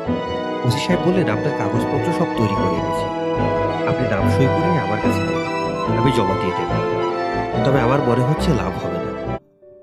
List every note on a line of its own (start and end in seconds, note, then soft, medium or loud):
0.06 0.15 E1 medium
0.06 0.14 E2 loud
0.06 0.90 B2 medium
0.06 0.88 D#3 medium
0.06 2.55 F#3 medium
0.06 2.39 B3 medium
0.06 0.26 B3 medium
0.06 2.39 D#4 loud
0.06 2.56 D#4 medium
0.06 2.54 B4 medium
0.06 0.47 B4 medium
0.06 0.89 B4 medium
0.06 0.68 D#5 loud
0.06 0.69 F#5 loud
0.06 0.67 F#5 medium
0.27 0.35 E1 medium
0.27 0.35 E2 medium
0.27 0.36 D#3 medium
0.47 0.89 G#4 medium
0.68 0.77 E1 medium
0.68 0.77 E2 medium
0.68 0.78 D#3 medium
0.68 0.90 F#5 medium
0.68 0.90 A5 loud
0.68 0.77 A5 loud
0.89 0.98 A1 loud
0.89 2.55 A2 medium
0.89 1.31 D#3 medium
0.89 1.10 B3 loud
0.89 1.72 F#4 medium
0.89 1.31 B4 medium
0.89 1.22 D#5 loud
0.89 1.21 F#5 medium
0.89 1.21 F#5 loud
1.11 1.19 A1 medium
1.11 1.20 A1 medium
1.11 1.20 F#3 medium
1.21 1.32 E5 medium
1.21 1.32 G#5 medium
1.21 1.32 G#5 loud
1.31 1.40 A1 medium
1.31 1.73 D#3 medium
1.31 1.40 A3 medium
1.31 1.73 B4 medium
1.31 1.63 F#5 loud
1.31 1.62 A5 loud
1.31 1.63 A5 loud
1.63 1.74 E5 medium
1.63 1.73 G#5 medium
1.63 1.74 G#5 loud
1.73 1.81 A1 loud
1.73 2.58 D#3 medium
1.73 1.93 B3 medium
1.73 2.54 F#4 loud
1.73 2.54 B4 medium
1.73 2.35 F#5 loud
1.73 2.35 A5 loud
1.73 2.34 A5 loud
1.93 2.02 A1 medium
1.93 2.02 F#3 medium
2.35 2.43 A1 medium
2.35 2.43 F#3 medium
2.35 2.75 A5 loud
2.35 2.75 C#6 loud
2.35 2.76 C#6 loud
2.54 2.63 G#1 loud
2.54 2.64 G#1 loud
2.54 4.02 G#2 loud
2.54 4.02 E3 loud
2.54 3.37 E3 medium
2.54 2.75 B3 loud
2.54 4.17 B3 loud
2.54 2.95 E4 medium
2.54 5.86 E4 loud
2.54 4.19 E4 loud
2.54 4.16 B4 loud
2.54 3.36 B4 loud
2.76 2.84 G#1 medium
2.76 2.84 E3 medium
2.76 3.38 G#5 loud
2.76 3.37 B5 loud
2.76 3.37 B5 medium
2.96 3.04 G#1 medium
2.96 3.04 G#3 medium
2.96 3.37 E4 medium
3.37 3.45 G#1 loud
3.37 3.46 G#1 loud
3.37 3.78 E3 loud
3.37 3.57 B3 loud
3.37 4.18 G#4 loud
3.37 3.66 B4 loud
3.37 3.68 E5 loud
3.37 3.68 G#5 loud
3.37 3.46 G#5 loud
3.58 3.66 G#1 medium
3.58 3.67 E3 medium
3.67 3.73 D#5 medium
3.67 3.78 F#5 loud
3.67 3.79 F#5 loud
3.78 4.19 E3 medium
3.78 4.18 B4 loud
3.78 4.19 B4 medium
3.78 4.18 E5 loud
3.78 4.20 E5 loud
3.99 4.07 G#1 medium
3.99 4.08 E3 medium
4.19 4.28 G1 loud
4.19 4.98 G2 loud
4.19 4.98 E3 loud
4.19 4.72 E3 medium
4.19 4.39 B3 loud
4.19 4.99 B3 loud
4.19 4.99 E4 loud
4.19 4.59 B4 loud
4.19 4.86 B4 medium
4.19 4.73 B4 loud
4.19 4.81 E5 loud
4.19 5.01 G5 loud
4.40 4.48 G1 medium
4.40 4.49 G1 medium
4.40 4.48 E3 medium
4.61 4.69 G1 medium
4.61 4.70 G1 medium
4.61 4.69 G3 medium
4.61 5.43 B4 loud
5.01 5.11 G1 loud
5.01 5.43 G2 loud
5.01 5.42 E3 medium
5.01 5.42 E3 loud
5.01 5.43 B3 loud
5.01 5.22 B3 loud
5.01 5.44 E4 loud
5.01 5.44 B4 loud
5.01 5.42 B4 loud
5.01 5.10 B5 loud
5.01 5.34 E6 loud
5.24 5.32 G1 medium
5.24 5.32 E3 medium
5.34 5.44 B5 loud
5.34 5.38 D6 loud
5.34 5.45 D6 loud
5.44 5.85 G2 loud
5.44 5.85 E3 medium
5.44 5.88 E3 loud
5.44 5.85 B3 loud
5.44 5.86 E4 loud
5.44 5.85 G4 loud
5.44 5.88 B4 medium
5.44 5.85 B4 medium
5.44 5.75 B5 loud
5.44 5.74 E6 loud
5.44 5.75 E6 loud
5.65 5.73 G1 medium
5.65 5.74 G1 medium
5.65 5.73 E3 medium
5.75 5.85 C6 loud
5.75 5.86 E6 loud
5.84 5.94 A1 loud
5.84 6.68 A2 loud
5.84 6.69 F3 medium
5.84 6.67 A3 loud
5.84 6.05 A3 loud
5.84 6.68 C4 medium
5.84 6.26 F4 medium
5.84 7.49 F4 loud
5.84 6.70 F4 loud
5.84 6.69 A4 loud
5.84 6.49 A5 loud
5.84 6.47 C6 loud
5.84 6.48 C6 loud
6.06 6.15 A1 medium
6.06 6.15 C3 medium
6.27 6.36 A1 medium
6.27 6.37 F3 medium
6.27 6.69 A4 loud
6.48 6.69 G5 loud
6.48 6.70 B5 loud
6.48 6.69 B5 loud
6.69 6.77 A1 loud
6.69 6.78 A1 loud
6.69 7.09 A2 loud
6.69 7.10 F3 loud
6.69 7.09 A3 medium
6.69 6.89 A3 loud
6.69 7.11 C4 medium
6.69 7.10 F4 loud
6.69 7.11 F4 medium
6.69 7.10 A4 medium
6.69 7.01 A5 loud
6.69 7.00 C6 loud
6.69 6.77 C6 loud
6.90 6.99 A1 medium
6.90 6.98 C3 medium
7.00 7.11 G5 loud
7.00 7.04 B5 loud
7.00 7.11 B5 loud
7.10 7.51 A2 medium
7.10 7.55 F3 medium
7.10 7.51 A3 medium
7.10 7.53 C4 medium
7.10 7.52 F4 medium
7.10 7.53 G4 loud
7.10 7.52 A4 medium
7.10 7.53 F5 loud
7.10 7.52 A5 loud
7.32 7.40 A1 medium
7.32 7.41 A1 medium
7.32 7.40 C3 medium
7.52 7.61 B1 loud
7.52 7.94 F#2 medium
7.52 7.95 D#3 medium
7.52 7.94 A3 medium
7.52 7.73 A3 loud
7.52 7.94 B3 medium
7.52 8.36 D#4 medium
7.52 7.94 D#4 medium
7.52 8.78 F#4 medium
7.52 7.94 A4 medium
7.52 7.94 B4 medium
7.52 7.74 D#5 loud
7.52 7.73 F#5 loud
7.52 7.74 F#5 loud
7.72 7.83 B1 medium
7.72 7.82 B1 medium
7.72 7.83 D#3 medium
7.72 7.95 E5 loud
7.72 7.94 G5 medium
7.72 7.94 G5 loud
7.93 8.03 B1 medium
7.93 8.04 B1 medium
7.93 8.37 F#2 medium
7.93 8.40 D#3 medium
7.93 8.05 F#3 medium
7.93 8.37 A3 medium
7.93 8.37 B3 medium
7.93 8.37 D#4 medium
7.93 8.39 A4 medium
7.93 8.37 B4 medium
7.93 8.27 D#5 loud
7.93 8.26 F#5 medium
7.93 8.27 F#5 loud
8.25 8.38 E5 medium
8.25 8.37 G5 medium
8.25 8.38 G5 medium
8.35 8.46 C2 loud
8.35 8.79 G2 medium
8.35 8.80 E3 medium
8.35 8.79 G3 medium
8.35 8.58 G3 medium
8.35 8.79 C4 medium
8.35 9.39 E4 medium
8.35 8.79 E4 medium
8.35 8.80 G4 medium
8.35 8.79 E5 medium
8.35 8.44 F#5 medium
8.35 8.68 A5 medium
8.35 8.70 A5 loud
8.59 8.67 C2 medium
8.59 8.68 C3 medium
8.68 8.75 E5 medium
8.68 8.80 G5 medium
8.68 8.81 G5 loud
8.78 9.02 G2 medium
8.78 9.25 E3 medium
8.78 9.24 G3 medium
8.78 9.25 C4 medium
8.78 9.25 E4 medium
8.78 9.24 G4 medium
8.78 9.24 A4 medium
8.78 8.88 C5 medium
8.78 9.11 E5 medium
8.78 9.14 E5 medium
8.78 9.24 E5 medium
9.02 9.11 C2 medium
9.02 9.26 A2 medium
9.02 9.12 C3 medium
9.12 9.26 C5 medium
9.12 9.24 E5 medium
9.12 9.26 E5 medium
9.23 9.33 B1 medium
9.23 9.34 B1 medium
9.23 9.39 B2 medium
9.23 9.39 E3 medium
9.23 9.39 G3 medium
9.23 9.39 B3 medium
9.23 9.39 E4 medium
9.23 9.39 G4 medium
9.23 9.39 E5 medium
9.23 9.39 G5 loud
9.23 9.39 B5 loud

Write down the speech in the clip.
ওসি সাহেব বললেন, আপনার কাগজপত্র সব তৈরি করে এনেছি। আপনি নাম সই করে আমার কাছে দিন, আমি জমা দিয়ে দেব। তবে আমার মনে হচ্ছে লাভ হবে না।